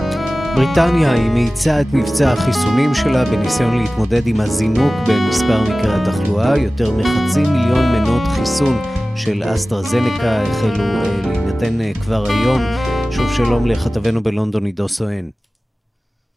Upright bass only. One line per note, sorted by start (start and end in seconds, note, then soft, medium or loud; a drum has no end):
0.00 0.42 F#1 medium
0.46 0.56 E1 medium
0.57 1.02 B1 medium
1.05 muted upright bass stroke soft
1.17 1.74 F#1 medium
1.77 2.22 C#2 medium
2.24 2.35 F2 medium
2.36 2.64 F#2 medium
2.66 2.94 C#3 medium
2.96 3.41 C#2 medium
3.44 muted upright bass stroke soft
3.56 4.13 B1 medium
4.16 4.73 C#2 medium
4.76 5.33 F#2 medium
5.36 5.81 C#2 medium
5.84 5.95 F2 medium
5.96 6.41 F#2 medium
6.44 6.55 C#3 medium
6.56 6.93 C#2 medium
6.96 7.05 D#2 medium
7.06 7.15 E2 medium
7.15 7.72 F#2 medium
7.75 8.20 C#2 medium
8.24 8.34 B1 medium
8.35 8.80 D2 medium
8.84 muted upright bass stroke soft
8.95 9.52 A2 medium
9.56 10.13 G2 medium
10.15 10.43 D2 medium
10.45 10.73 A1 medium
10.75 11.32 A#1 medium
11.35 11.92 D2 medium
11.95 12.52 G1 medium
12.55 13.12 A#1 medium
13.16 13.72 G1 medium
13.76 14.20 D2 medium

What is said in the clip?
בריטניה היא מאיצה את מבצע החיסונים שלה בניסיון להתמודד עם הזינוק במספר מקרי התחלואה. יותר מחצי מיליון מנות חיסון של אסטרזנקה החלו אה, להינתן אה, כבר היום. שוב שלום לכתבנו בלונדון עידו סואן.